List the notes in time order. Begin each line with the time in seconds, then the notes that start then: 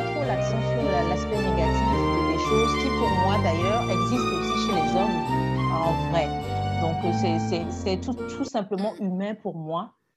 Already playing: A#1 A#2 A#3 D4 G4 F5
0.24 C2 C3 G4 D#5
0.53 A#4
0.79 D2 D3 D5
1.33 C3 A3 D#4 A4 A5
1.37 C2 C3 A4 A5
1.64 A#5
1.92 D#2 D#3 G4 C6
2.20 F4
2.45 D3 D4 A4 D6
2.49 D2 F#4 D6
2.74 C6
3.02 G1 G2 D4 G4 A#4 A#5 C6
3.09 A#5
3.31 C6
3.59 A#1 A#2 G4 D6
4.13 A1 A2 D4 F#4 C5 D#6 E6
4.21 D#6
4.43 D6
4.69 A#1 A#2 D4 G4 D5 G5
4.73 G5
5.00 A5
5.26 C2 C3 D#4 C5 A#5
5.57 C6 C#6
5.62 C6
5.83 D2 D3 C4 D4 C5 A5
6.13 F#5
6.41 G1 G2 A#3 D4 A#4 F#5
7.01 A1 A2 G5
7.58 F1 F2
8.17 A#2 A#3 D4 F4 A#4